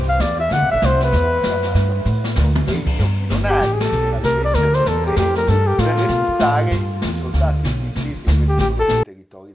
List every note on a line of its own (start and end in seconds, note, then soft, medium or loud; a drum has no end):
0.00 0.19 C2 medium
0.09 0.23 F5 loud
0.20 0.49 E2 loud
0.20 0.39 D5 medium
0.20 snare medium
0.20 hi-hat pedal medium
0.39 0.54 E5 loud
0.50 0.61 D2 medium
0.50 0.71 F#5 loud
0.50 brush sweep medium
0.50 snare soft
0.61 0.71 C2 medium
0.72 0.82 A1 medium
0.72 0.87 E5 loud
0.82 1.12 C2 loud
0.82 1.03 C5 loud
0.82 snare medium
0.82 hi-hat pedal medium
1.00 1.72 B4 loud
1.00 snare soft
1.12 1.43 E2 medium
1.12 brush sweep medium
1.12 snare soft
1.43 1.74 F#2 medium
1.43 snare medium
1.43 hi-hat pedal medium
1.62 snare soft
1.74 2.05 G2 medium
1.74 brush sweep soft
1.74 snare medium
2.05 2.36 A2 loud
2.05 hi-hat pedal medium
2.24 snare medium
2.36 2.67 D2 medium
2.36 snare medium
2.55 mid tom medium
2.67 2.85 E2 loud
2.67 snare medium
2.67 hi-hat pedal medium
2.87 muted upright bass stroke soft
2.87 kick medium
2.87 crash medium
2.99 3.29 G2 medium
2.99 brush sweep soft
2.99 snare soft
3.30 3.60 G1 medium
3.30 snare medium
3.30 hi-hat pedal medium
3.49 3.75 G4 medium
3.61 3.91 A1 medium
3.61 brush sweep soft
3.61 snare soft
3.73 3.83 G#4 medium
3.80 4.12 A4 loud
3.80 snare medium
3.80 ride medium
3.92 4.22 B1 loud
3.92 hi-hat pedal medium
4.23 4.53 C2 medium
4.23 4.42 A#4 loud
4.23 brush sweep soft
4.23 snare soft
4.45 4.56 D5 loud
4.54 4.84 D2 medium
4.54 4.76 A#4 loud
4.54 snare medium
4.54 hi-hat pedal medium
4.73 4.89 C5 loud
4.73 snare soft
4.85 5.15 E2 medium
4.85 5.06 A4 medium
4.85 brush sweep soft
4.85 snare soft
5.06 5.16 G4 medium
5.16 5.46 F2 medium
5.16 5.35 G4 loud
5.16 snare medium
5.16 hi-hat pedal medium
5.35 5.51 A#4 medium
5.35 snare soft
5.47 5.77 G2 medium
5.47 5.68 A4 loud
5.47 brush sweep medium
5.47 snare soft
5.67 5.81 G4 medium
5.78 6.08 A2 loud
5.78 6.72 F4 medium
5.78 snare medium
5.78 hi-hat pedal medium
5.97 snare soft
6.08 6.27 B2 medium
6.08 brush sweep soft
6.08 snare soft
6.28 muted upright bass stroke soft
6.39 6.70 A2 medium
6.39 snare medium
6.39 hi-hat pedal medium
6.71 7.02 G2 medium
6.71 brush sweep soft
6.71 snare soft
7.02 7.33 E2 loud
7.02 snare medium
7.02 hi-hat pedal medium
7.33 7.63 D2 medium
7.33 brush sweep soft
7.33 snare soft
7.64 7.95 B1 medium
7.64 snare medium
7.64 hi-hat pedal medium
7.95 8.13 C2 medium
7.95 brush sweep medium
7.95 snare soft
8.15 muted upright bass stroke soft
8.27 8.57 D2 loud
8.27 snare medium
8.27 hi-hat pedal medium
8.49 8.59 G4 medium
8.57 8.88 A1 medium
8.57 8.68 G4 medium
8.57 brush sweep soft
8.57 snare medium
8.79 9.03 A4 loud
8.89 9.03 A#1 medium
8.89 snare medium
8.89 hi-hat pedal medium